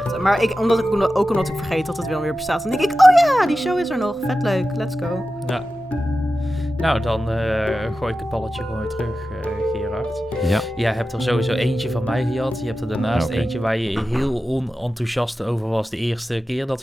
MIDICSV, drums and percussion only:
0, 0, Header, 1, 2, 480
1, 0, Start_track
1, 0, Tempo, 623053
1, 52, Time_signature, 4, 2, 24, 8
1, 533, Tempo, 663717
1, 1493, Tempo, 722892
1, 2453, Tempo, 776197
1, 2933, Tempo, 836820
1, 3893, Tempo, 881057
1, 8119, End_track
2, 0, Start_track
2, 0, Title_t, "Kendang"
2, 46, Note_on_c, 9, 63, 60
2, 46, Note_on_c, 9, 64, 88
2, 123, Note_off_c, 9, 63, 0
2, 123, Note_off_c, 9, 64, 0
2, 174, Note_on_c, 9, 62, 27
2, 251, Note_off_c, 9, 62, 0
2, 290, Note_on_c, 9, 63, 47
2, 367, Note_off_c, 9, 63, 0
2, 415, Note_on_c, 9, 62, 26
2, 492, Note_off_c, 9, 62, 0
2, 537, Note_on_c, 9, 63, 66
2, 609, Note_off_c, 9, 63, 0
2, 647, Note_on_c, 9, 62, 22
2, 720, Note_off_c, 9, 62, 0
2, 890, Note_on_c, 9, 62, 25
2, 962, Note_off_c, 9, 62, 0
2, 1006, Note_on_c, 9, 63, 60
2, 1078, Note_off_c, 9, 63, 0
2, 1121, Note_on_c, 9, 62, 21
2, 1193, Note_off_c, 9, 62, 0
2, 1247, Note_on_c, 9, 64, 58
2, 1320, Note_off_c, 9, 64, 0
2, 1375, Note_on_c, 9, 62, 22
2, 1447, Note_off_c, 9, 62, 0
2, 1496, Note_on_c, 9, 64, 70
2, 1563, Note_off_c, 9, 64, 0
2, 1968, Note_on_c, 9, 63, 62
2, 1968, Note_on_c, 9, 64, 70
2, 2034, Note_off_c, 9, 63, 0
2, 2034, Note_off_c, 9, 64, 0
2, 2092, Note_on_c, 9, 62, 21
2, 2158, Note_off_c, 9, 62, 0
2, 2205, Note_on_c, 9, 63, 50
2, 2272, Note_off_c, 9, 63, 0
2, 2327, Note_on_c, 9, 62, 22
2, 2394, Note_off_c, 9, 62, 0
2, 2451, Note_on_c, 9, 63, 61
2, 2513, Note_off_c, 9, 63, 0
2, 2572, Note_on_c, 9, 62, 24
2, 2634, Note_off_c, 9, 62, 0
2, 2811, Note_on_c, 9, 62, 20
2, 2872, Note_off_c, 9, 62, 0
2, 3050, Note_on_c, 9, 62, 21
2, 3107, Note_off_c, 9, 62, 0
2, 3159, Note_on_c, 9, 64, 64
2, 3217, Note_off_c, 9, 64, 0
2, 3284, Note_on_c, 9, 62, 21
2, 3342, Note_off_c, 9, 62, 0
2, 3402, Note_on_c, 9, 64, 67
2, 3459, Note_off_c, 9, 64, 0
2, 3529, Note_on_c, 9, 62, 20
2, 3586, Note_off_c, 9, 62, 0
2, 3649, Note_on_c, 9, 63, 63
2, 3707, Note_off_c, 9, 63, 0
2, 3772, Note_on_c, 9, 62, 20
2, 3830, Note_off_c, 9, 62, 0
2, 3895, Note_on_c, 9, 63, 45
2, 3895, Note_on_c, 9, 64, 66
2, 3949, Note_off_c, 9, 63, 0
2, 3949, Note_off_c, 9, 64, 0
2, 4256, Note_on_c, 9, 62, 19
2, 4310, Note_off_c, 9, 62, 0
2, 4373, Note_on_c, 9, 63, 53
2, 4373, Note_on_c, 9, 64, 60
2, 4428, Note_off_c, 9, 63, 0
2, 4428, Note_off_c, 9, 64, 0
2, 4497, Note_on_c, 9, 62, 22
2, 4551, Note_off_c, 9, 62, 0
2, 4730, Note_on_c, 9, 62, 17
2, 4784, Note_off_c, 9, 62, 0
2, 4850, Note_on_c, 9, 63, 53
2, 4904, Note_off_c, 9, 63, 0
2, 4968, Note_on_c, 9, 62, 21
2, 5023, Note_off_c, 9, 62, 0
2, 5209, Note_on_c, 9, 62, 24
2, 5264, Note_off_c, 9, 62, 0
2, 5332, Note_on_c, 9, 64, 58
2, 5387, Note_off_c, 9, 64, 0
2, 5569, Note_on_c, 9, 63, 50
2, 5569, Note_on_c, 9, 64, 53
2, 5624, Note_off_c, 9, 63, 0
2, 5624, Note_off_c, 9, 64, 0
2, 5693, Note_on_c, 9, 62, 21
2, 5747, Note_off_c, 9, 62, 0
2, 5814, Note_on_c, 9, 64, 71
2, 5868, Note_off_c, 9, 64, 0
2, 6172, Note_on_c, 9, 62, 24
2, 6226, Note_off_c, 9, 62, 0
2, 6292, Note_on_c, 9, 63, 60
2, 6292, Note_on_c, 9, 64, 57
2, 6347, Note_off_c, 9, 63, 0
2, 6347, Note_off_c, 9, 64, 0
2, 6413, Note_on_c, 9, 62, 28
2, 6467, Note_off_c, 9, 62, 0
2, 6655, Note_on_c, 9, 62, 25
2, 6710, Note_off_c, 9, 62, 0
2, 6771, Note_on_c, 9, 63, 54
2, 6825, Note_off_c, 9, 63, 0
2, 6885, Note_on_c, 9, 62, 23
2, 6940, Note_off_c, 9, 62, 0
2, 7127, Note_on_c, 9, 62, 21
2, 7182, Note_off_c, 9, 62, 0
2, 7246, Note_on_c, 9, 64, 69
2, 7300, Note_off_c, 9, 64, 0
2, 7488, Note_on_c, 9, 63, 57
2, 7488, Note_on_c, 9, 64, 60
2, 7543, Note_off_c, 9, 63, 0
2, 7543, Note_off_c, 9, 64, 0
2, 7725, Note_on_c, 9, 63, 59
2, 7725, Note_on_c, 9, 64, 78
2, 7779, Note_off_c, 9, 63, 0
2, 7779, Note_off_c, 9, 64, 0
2, 8089, Note_on_c, 9, 62, 24
2, 8119, Note_off_c, 9, 62, 0
2, 8119, End_track
0, 0, End_of_file